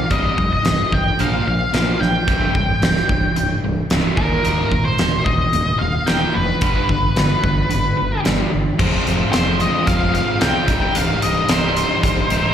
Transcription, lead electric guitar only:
Already playing: F5
0.12 D#5
0.53 D#5
0.94 G5
1.20 F5
1.48 F5
2.00 G5
4.17 A#4
4.85 C5
5.24 D#5
5.79 F5
6.07 G5
6.34 B4
9.33 C5
9.61 D#5
9.87 F5
10.14 F5
10.41 G5
10.82 G5
10.95 F5
11.23 D#5
11.50 C5

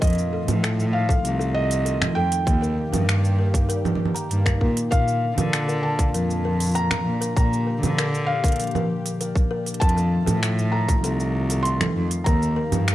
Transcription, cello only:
0.02 F2
0.48 A2
1.24 C2
2.17 F2
2.47 D#2
2.93 G2
4.31 G2
4.61 A#2
4.92 A#2
5.38 D3
6.14 F2
7.06 A#2
7.36 A#2
7.82 D3
9.81 F2
10.27 A2
11.04 C2
11.96 F2
12.26 D#2
12.72 G2

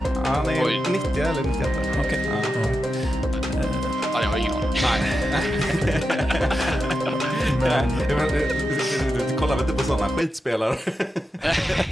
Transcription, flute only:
0.45 C6
1.25 A#5
1.45 G#5
1.64 D#5
2.83 G5
3.03 A#5
3.63 C6
4.82 D#5
6.01 G5
6.21 A#5
6.81 C6
7.60 A#5
7.80 G#5
8.00 D#5
9.19 G5
9.39 A#5
9.98 C6

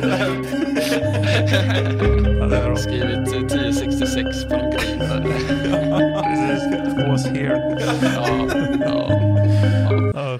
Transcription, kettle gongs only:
Already playing: C3
0.04 C4
0.52 C#4
1.03 G#2
1.51 C#4
2.01 G#4
2.05 C2
2.51 C#4
3.50 C#4
4.00 C4
4.50 C#4
4.99 D#3
5.48 C#4
5.97 D#4
6.47 C#4
6.98 C3
7.48 C#4
8.00 C4
8.55 C#4
9.08 G#2
9.64 C#4

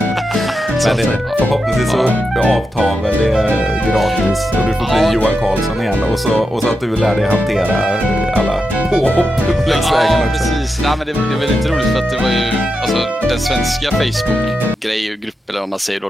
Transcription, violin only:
2.77 G4
3.00 B4
3.34 C5
3.46 E5
3.80 C5
4.15 C5
4.50 C5
4.87 B4
5.19 B4
5.56 E4
5.78 G4
6.98 A4
7.19 A4
7.53 C5
7.66 E5
8.01 C5
8.34 C5
8.70 C5
8.92 D5
9.06 B4
9.40 B4
9.74 B4
9.95 E5
11.13 F#4
11.33 A4
11.68 B4
12.17 E5
12.53 E5
12.74 D5
12.88 C5
13.21 B4
13.43 D5
13.94 C5
14.14 B4

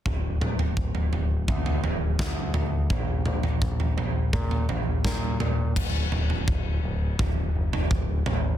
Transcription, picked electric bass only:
0.06 D1
0.41 D1
0.77 D1
1.13 D1
1.48 D2
1.83 D1
2.19 D2
2.54 D2
2.90 A#1
3.27 A#1
3.62 A#1
3.97 A#1
4.33 A#2
4.69 A#1
5.05 A#2
5.40 A#2
5.76 D1
6.12 D1
6.48 D1
6.83 D1
7.19 D1
7.55 F#1
7.91 D1
8.26 A1

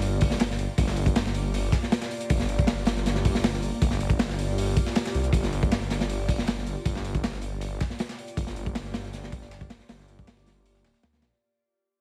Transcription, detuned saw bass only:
Already playing: G1
0.22 G1
0.59 G1
0.78 G1
0.97 G1
2.30 G1
2.49 G1
3.25 G1
3.63 G1
3.82 G1
4.01 G1
5.15 C2
5.33 G1
5.53 G1
6.29 G1
6.66 G1
6.85 G1
7.05 G1
8.37 G1
8.56 G1
9.32 G1
9.70 G1
9.89 G1
10.08 G1
10.84 D1
11.03 D2
11.22 A#1

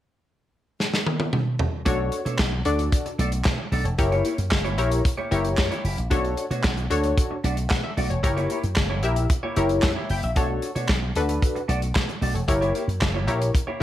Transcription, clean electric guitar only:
1.86 A3 D4 A4 C#5
1.99 muted clean electric guitar stroke
2.12 muted clean electric guitar stroke
2.25 A3 D4 A4 C#5
2.53 muted clean electric guitar stroke
2.79 muted clean electric guitar stroke
3.06 muted clean electric guitar stroke
3.19 A3 D4 A4 D5
3.32 muted clean electric guitar stroke
3.59 muted clean electric guitar stroke
3.72 A3 D4 A4 D5
3.86 muted clean electric guitar stroke
3.99 muted clean electric guitar stroke
4.12 A#3 E4 G4 C#5
4.25 A#3 E4 G4 C#5
4.39 muted clean electric guitar stroke
4.52 muted clean electric guitar stroke
4.65 A#3 E4 G4 C#5
4.78 A#3 E4 G4 E5
4.91 muted clean electric guitar stroke
5.05 muted clean electric guitar stroke
5.18 A#3 E4 G4 C#5
5.31 A#3 E4 G4 E5
5.44 muted clean electric guitar stroke
5.58 muted clean electric guitar stroke
5.71 A#3 E4 G4 C#5
5.84 A#3 E4 G4 E5
5.98 muted clean electric guitar stroke
6.11 A3 D4 F#4 C#5
6.24 muted clean electric guitar stroke
6.38 muted clean electric guitar stroke
6.51 A3 D4 F#4 C#5
6.64 muted clean electric guitar stroke
6.77 muted clean electric guitar stroke
7.04 muted clean electric guitar stroke
7.31 muted clean electric guitar stroke
7.44 A3 D4 F#4 D5
7.57 muted clean electric guitar stroke
7.84 muted clean electric guitar stroke
7.97 A3 D4 F#4 D5
8.11 muted clean electric guitar stroke
8.24 muted clean electric guitar stroke
8.37 A#3 E4 G4 C#5
8.50 A#3 E4 G4 C#5
8.63 muted clean electric guitar stroke
8.77 muted clean electric guitar stroke
8.90 A#3 E4 G4 C#5
9.04 A#3 E4 G4 E5
9.17 muted clean electric guitar stroke
9.30 muted clean electric guitar stroke
9.43 A#3 E4 G4 C#5
9.56 A#3 E4 G4 E5
9.69 muted clean electric guitar stroke
9.96 A#3 E4 G4 C#5
10.09 A#3 E4 G4 E5
10.23 muted clean electric guitar stroke
10.36 A3 D4 F#4 C#5
10.49 muted clean electric guitar stroke
10.62 muted clean electric guitar stroke
10.75 A3 D4 F#4 C#5
10.89 muted clean electric guitar stroke
11.03 muted clean electric guitar stroke
11.29 muted clean electric guitar stroke
11.55 muted clean electric guitar stroke
11.68 A3 D4 F#4 D5
11.82 muted clean electric guitar stroke
12.08 muted clean electric guitar stroke
12.21 A3 D4 F#4 D5
12.35 muted clean electric guitar stroke
12.48 muted clean electric guitar stroke
12.61 A#3 E4 G4 C#5
12.75 A#3 E4 G4 C#5
12.88 muted clean electric guitar stroke
13.01 muted clean electric guitar stroke
13.14 A#3 E4 G4 C#5
13.27 A#3 E4 G4 E5
13.41 muted clean electric guitar stroke
13.54 muted clean electric guitar stroke
13.67 A#3 E4 G4 C#5

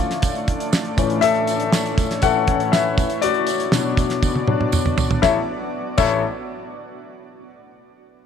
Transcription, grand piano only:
Already playing: D3 F3 A3 F4 D5
0.97 A2 E3 C#4
1.21 A4 E5
2.22 A2 E3 C#4 A4 F#5
2.72 B4 E5
3.22 F#4 D5
3.72 B2 F#3 D4
4.47 B2 F#3 D4
5.22 A1 E4 A4 C#5 E5
5.98 A1 E4 A4 C#5 E5

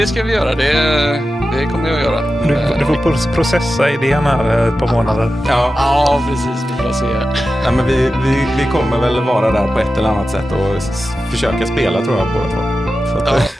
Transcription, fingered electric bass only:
0.05 A#1
0.38 A#1
0.72 A#1
1.06 A#2
1.39 A#1
1.73 A#1
2.07 A#1
2.41 A1
2.74 A#1
3.08 A#1
3.41 A#1
3.75 A#2
4.09 A#1
4.43 A#1
4.76 A#1
5.10 A#1
5.44 C2
5.77 C2
6.11 C2
6.45 C3
6.78 C2
7.12 C2
7.46 C2
7.80 B1
8.13 C2
8.46 C2
8.81 C2
9.15 C3
9.48 C2
9.82 C2
10.16 C2
10.50 G1
10.83 A#1
11.17 A#1
11.51 A#1
11.84 A#2
12.18 A#1
12.51 A#1
12.85 A#1
13.19 A#1

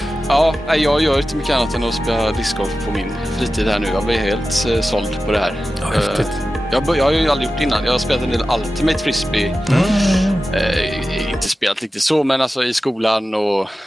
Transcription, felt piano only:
Already playing: D#3 F3 G#3 D#4
0.10 F3
0.24 D#3
0.54 F3
0.69 G#3
0.84 F3
0.99 D#3
1.14 D#3
1.29 G4
1.45 G3
1.60 A#3
1.75 G3
1.89 D#3
2.19 G3
2.35 A#3
2.49 G3
2.64 D#3
2.95 G3
3.09 A#3
3.25 G3
3.40 D#3
3.54 D#3
3.69 G4
3.85 G3
3.99 A#3
4.14 G3
4.29 D#3
4.59 G3
4.74 A#3
4.89 G3
5.04 D#3
5.35 G3
5.50 A#3
5.65 G3
5.80 D#3
5.95 D#3
6.10 D#4
6.25 F3
6.39 G#3
6.55 F3
6.70 D#3
6.99 F3
7.15 G#3
7.30 F3
7.45 D#3
7.75 F3
7.90 G#3
8.04 F3
8.20 D#3
8.35 D#3
8.49 D#4
8.64 F3
8.79 G#3
8.94 F3
9.09 D#3
9.39 F3
9.54 G#3
9.69 F3
9.84 D#3
10.14 F3
10.29 G#3
10.44 F3
10.59 D#3
10.74 D#3
10.88 G4
11.04 G3
11.19 A#3
11.34 G3

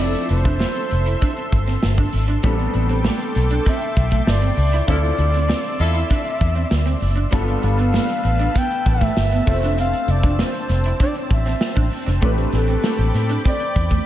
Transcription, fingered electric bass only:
Already playing: F1
0.30 F1
0.92 F1
1.52 G1
1.84 G1
2.13 G#1
2.44 A1
2.74 A1
3.36 B1
3.97 B1
4.27 G1
4.57 C#2
4.88 D2
5.18 D2
5.80 E2
6.41 E2
6.71 D2
7.02 F#1
7.33 G1
7.63 G1
8.24 A1
8.86 A1
9.17 G1
9.47 F1
10.08 F1
10.69 F1
11.31 A1
11.77 A1
12.07 F1
12.22 A1
12.53 A1
12.98 A1
13.14 A2
13.76 E2

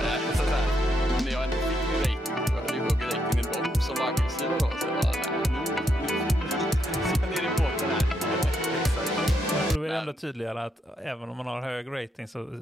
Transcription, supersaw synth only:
0.03 E4 G4 A4 D5 F#5
0.34 E4 F#4 A4 C5 F#5
0.67 E4 F#4 A4 C5 E5
1.09 E4 F#4 A4 C5 F#5
1.52 E4 F#4 A4 C5 A5
1.62 E4 F#4 A4 C5 E5
1.94 E4 F#4 A4 C5 E5
2.04 E4 A4 F#5
2.37 E4 G4 A4 D5 E5
2.80 E4 G4 A4 D5 F#5
3.11 E4 G4 A4 D5 F#5
3.43 E4 G4 A4 D5 F#5
3.75 E4 G4 B4 C5
4.07 E4 G4 B4 C5 E5
4.50 E4 G4 B4 C5 G5
4.81 E4 G4 B4 C5 G5
5.13 E4 G4 A4 D5 F#5
5.45 E4 G4 A4 D5
5.77 E4 G4 A4 D5 E5
6.20 E4 G4 A4 D5 F#5
6.51 E4 G4 A4 D5 F#5
6.84 E4 G4 A4 D5 F#5
7.15 E4 F#4 A4 C5 F#5
7.48 E4 F#4 A4 C5 E5
7.90 E4 F#4 A4 C5 F#5
8.21 E4 F#4 A4 C5 F#5
8.54 E4 F#4 A4 C5 F#5
8.85 E4
9.18 E4 G4 A4 D5 E5
9.60 E4 G4 A4 D5 F#5
9.71 E4 G4 A4 D5

